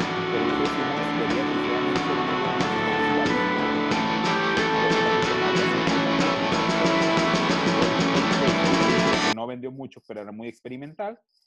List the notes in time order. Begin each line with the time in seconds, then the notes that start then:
Already playing: D2 A3 F#4 A4 F#5 D6
0.00 A1 D2 A2 D3 F#4, kick, snare, floor tom
0.16 mid tom
0.32 D1 D2 A2 D3
0.49 floor tom
0.64 D1 D2 A2 D3 A3 D4, kick, snare
0.81 floor tom
0.97 A1 D2 A2 D3, floor tom
1.13 mid tom
1.29 D1 D2 A2 D3 F#4 E6, kick, snare, floor tom
1.47 floor tom
1.62 D1 D2 A2 D3
1.95 A1 D2 A2 D3 F#4, kick, snare
2.12 floor tom
2.28 D1 D2 A2 D3 A3, floor tom
2.44 floor tom, mid tom
2.60 D1 D2 A2 D3 A4, kick, snare, floor tom
2.76 mid tom
2.93 D2 A2 D3, floor tom
3.09 floor tom
3.25 B1 D2 A2 D3 A3, kick, snare, mid tom
3.29 B4
3.58 D2 A2 D3, floor tom
3.75 mid tom
3.90 A1 A2 E3 A3 B4 A5 C#6, kick, snare, floor tom
4.08 floor tom
4.23 A2 E3 A3 G4, snare
4.56 A1 A2 E3 A3 A4, kick, snare
4.73 floor tom
4.88 A2 E3 A3 E4, snare, floor tom
5.06 floor tom, mid tom
5.21 E1 A2 E3 A3 F#4, kick, snare, floor tom
5.39 mid tom
5.54 A1 A2 E3 A3 C#4, snare
5.71 floor tom
5.86 A1 A2 E3 A3 C#4 E4, kick, snare
6.03 floor tom
6.19 E1 A2 E3 A3 C#4, snare, floor tom
6.36 mid tom
6.51 A1 A2 E3 A3 E4 G5, kick, snare, floor tom
6.69 snare, floor tom
6.84 A1 A2 E3 A3, snare
7.00 snare
7.16 E2 A2 E3 A3 A4, kick, snare
7.33 snare, floor tom
7.48 A1 A2 E3 A3 C#4 E4, snare, floor tom
7.66 snare, floor tom, mid tom
7.81 A1 A2 E3 A3, kick, snare, floor tom
7.99 snare, mid tom
8.14 A2 E3 A3 C#4, snare, floor tom
8.31 snare, floor tom
8.46 G2 A2 E3 A3 E4, kick, snare, mid tom
8.64 snare
8.72 snare
8.79 A2 E3 A3 C#4, snare, floor tom
8.88 snare
8.97 snare, mid tom
9.06 snare
9.10 D1 D2 A2 D3 A3 D4 F#4 A4 F#5 D6, kick, crash